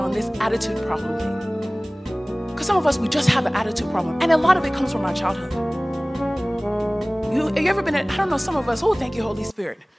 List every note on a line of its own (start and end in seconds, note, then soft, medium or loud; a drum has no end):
0.00 0.30 A#1 medium
0.00 0.32 A#2 medium
0.00 0.32 A#3 medium
0.00 0.17 C4 loud
0.00 0.33 C4 medium
0.00 0.29 F4 medium
0.00 0.30 G4 soft
0.00 0.32 G4 medium
0.00 0.31 A#4 soft
0.00 0.32 C5 medium
0.00 0.31 G5 medium
0.00 0.29 C6 medium
0.00 0.32 D#6 medium
0.12 0.39 A#3 medium
0.12 kick soft
0.12 cross-stick medium
0.12 closed hi-hat soft
0.32 0.94 C2 medium
0.32 1.59 E4 soft
0.32 0.79 E4 medium
0.32 1.60 A4 soft
0.32 2.04 D5 medium
0.32 2.04 A5 medium
0.32 2.04 E6 medium
0.32 kick medium
0.32 closed hi-hat medium
0.36 1.19 C3 medium
0.36 0.57 G3 medium
0.36 0.53 A#3 medium
0.36 0.53 E4 medium
0.36 0.53 A4 medium
0.36 1.62 D5 medium
0.55 0.96 E4 medium
0.55 0.96 A4 medium
0.55 closed hi-hat soft
0.59 0.97 A3 medium
0.76 1.85 D4 medium
0.76 cross-stick medium
0.76 closed hi-hat soft
0.98 1.19 G2 medium
0.98 1.61 A#3 medium
0.98 1.46 A#3 medium
0.98 1.61 E4 soft
0.98 1.61 A4 medium
0.98 kick soft
0.98 closed hi-hat soft
1.19 1.40 G2 medium
1.19 2.05 G3 medium
1.19 kick medium
1.19 closed hi-hat medium
1.41 2.02 G2 medium
1.41 1.86 A3 medium
1.41 closed hi-hat soft
1.62 1.93 A#3 medium
1.62 2.06 E4 soft
1.62 1.93 E4 medium
1.62 2.07 A4 soft
1.62 1.93 A4 medium
1.62 2.04 A#4 soft
1.62 cross-stick soft
1.62 closed hi-hat soft
1.66 2.08 D5 soft
1.84 kick soft
1.84 closed hi-hat soft
2.04 2.66 B1 medium
2.04 2.91 B2 soft
2.04 2.20 A#3 soft
2.04 3.71 C#4 loud
2.04 2.20 D#4 soft
2.04 3.73 F#4 soft
2.04 3.74 A#4 soft
2.04 3.76 A#4 medium
2.04 3.76 C#5 soft
2.04 3.76 D#6 medium
2.04 kick medium
2.04 cross-stick medium
2.04 closed hi-hat soft
2.08 2.32 F#3 medium
2.08 2.20 F#4 medium
2.08 3.76 D#5 medium
2.27 2.89 A#3 medium
2.27 2.75 A#3 medium
2.27 2.89 D#4 medium
2.27 2.89 F#4 medium
2.27 closed hi-hat soft
2.48 closed hi-hat soft
2.70 2.91 F#2 medium
2.70 3.15 B3 medium
2.70 kick soft
2.70 cross-stick medium
2.70 closed hi-hat soft
2.91 3.12 F#2 medium
2.91 3.77 F#3 medium
2.91 3.32 A#3 soft
2.91 3.32 D#4 medium
2.91 3.33 F#4 medium
2.91 kick medium
2.91 closed hi-hat medium
3.13 3.74 F#2 medium
3.13 3.62 B3 medium
3.13 closed hi-hat soft
3.34 3.64 A#3 medium
3.34 3.64 D#4 medium
3.34 3.64 F#4 medium
3.34 closed hi-hat soft
3.56 kick soft
3.56 cross-stick medium
3.56 closed hi-hat soft
3.61 3.83 A#3 medium
3.70 3.80 A#3 medium
3.75 4.38 E2 loud
3.75 4.62 E3 medium
3.75 5.07 B3 medium
3.75 5.45 F#4 medium
3.75 5.48 G#4 medium
3.75 5.46 G#4 soft
3.75 5.48 F#5 medium
3.75 5.48 D6 medium
3.75 kick medium
3.75 closed hi-hat medium
3.79 3.91 G#3 soft
3.79 3.91 D4 soft
3.79 4.05 D4 loud
3.79 3.92 F#4 medium
3.79 5.47 B4 soft
3.79 5.48 D6 medium
3.99 4.39 G#3 medium
3.99 4.40 D4 medium
3.99 4.39 F#4 medium
3.99 closed hi-hat soft
4.03 4.49 B3 medium
4.21 cross-stick medium
4.21 closed hi-hat soft
4.42 4.63 B1 medium
4.42 5.04 G#3 medium
4.42 5.04 F#4 medium
4.42 kick soft
4.42 closed hi-hat soft
4.48 4.93 C#4 loud
4.64 4.84 B1 medium
4.64 5.48 B2 medium
4.64 kick medium
4.64 closed hi-hat medium
4.85 5.47 B1 medium
4.85 closed hi-hat soft
4.92 5.32 D4 loud
5.07 5.36 G#3 medium
5.07 5.53 B3 medium
5.07 5.36 D4 soft
5.07 5.36 F#4 medium
5.07 cross-stick medium
5.07 closed hi-hat soft
5.29 kick soft
5.29 closed hi-hat soft
5.48 6.11 D#2 medium
5.48 6.34 D#3 soft
5.48 5.68 F#3 medium
5.48 5.69 C#4 medium
5.48 6.96 C#4 medium
5.48 7.18 F4 medium
5.48 5.69 F4 medium
5.48 7.18 F#4 soft
5.48 7.19 A#4 medium
5.48 7.20 F5 medium
5.48 7.21 C#6 medium
5.48 kick medium
5.48 cross-stick medium
5.48 closed hi-hat medium
5.53 5.76 A#3 medium
5.53 7.20 C#6 medium
5.72 6.33 F#3 medium
5.72 6.16 C4 medium
5.72 6.33 F4 medium
5.72 closed hi-hat soft
5.93 closed hi-hat soft
6.15 6.35 A#1 loud
6.15 6.41 C#4 loud
6.15 kick soft
6.15 cross-stick medium
6.15 closed hi-hat soft
6.37 6.57 A#1 medium
6.37 7.20 A#2 medium
6.37 6.64 F#3 medium
6.37 6.59 A#3 loud
6.37 6.64 C#4 soft
6.37 6.65 F4 medium
6.37 kick medium
6.37 closed hi-hat soft
6.58 7.19 A#1 medium
6.58 7.06 G#3 loud
6.58 closed hi-hat soft
6.80 7.09 F#3 medium
6.80 7.09 C#4 medium
6.80 7.09 F4 medium
6.80 closed hi-hat soft
7.01 7.51 A3 medium
7.01 kick soft
7.01 cross-stick medium
7.01 closed hi-hat soft
7.20 7.83 C2 medium
7.20 8.07 C3 medium
7.20 7.41 G3 soft
7.20 8.05 C4 medium
7.20 8.05 D#4 soft
7.20 8.07 G4 soft
7.20 8.08 A#4 medium
7.20 8.08 C6 medium
7.20 kick medium
7.20 closed hi-hat soft
7.24 7.41 A#3 medium
7.24 7.41 D#4 medium
7.24 8.08 A#4 soft
7.24 8.09 D5 medium
7.44 7.84 G3 medium
7.44 7.84 A#3 medium
7.44 7.84 D#4 medium
7.44 closed hi-hat soft
7.49 7.93 G3 medium
7.66 cross-stick medium
7.66 closed hi-hat soft
7.87 8.10 G2 loud
7.87 8.49 F#3 medium
7.87 8.49 C4 medium
7.87 kick soft
7.87 closed hi-hat soft
7.91 8.54 F#3 medium
8.06 8.28 D2 medium
8.06 8.93 D3 soft
8.06 8.49 D4 medium
8.06 8.92 F#4 soft
8.06 8.91 A4 soft
8.06 8.94 C5 medium
8.06 8.93 C5 soft
8.06 8.94 F#5 medium
8.06 8.94 D#6 medium
8.06 kick medium
8.06 closed hi-hat medium
8.12 8.94 D#5 soft
8.30 8.90 A1 medium
8.30 closed hi-hat soft
8.51 8.81 F#3 medium
8.51 8.72 A#3 medium
8.51 8.81 C4 medium
8.51 8.81 D#4 medium
8.51 cross-stick soft
8.51 closed hi-hat soft
8.72 8.93 A3 medium
8.72 kick soft
8.72 closed hi-hat soft
8.91 9.51 G1 medium
8.91 9.51 F4 medium
8.91 9.51 G4 medium
8.91 9.51 A4 soft
8.91 9.51 A5 medium
8.91 9.51 C6 medium
8.91 kick medium
8.91 cross-stick medium
8.91 closed hi-hat soft
8.95 9.51 G2 medium
8.95 9.51 F3 medium
8.95 9.51 A#3 medium
8.95 9.51 C4 medium
8.95 9.51 C5 medium
8.95 9.51 F5 medium
9.15 closed hi-hat soft
9.36 9.51 A3 medium
9.36 closed hi-hat soft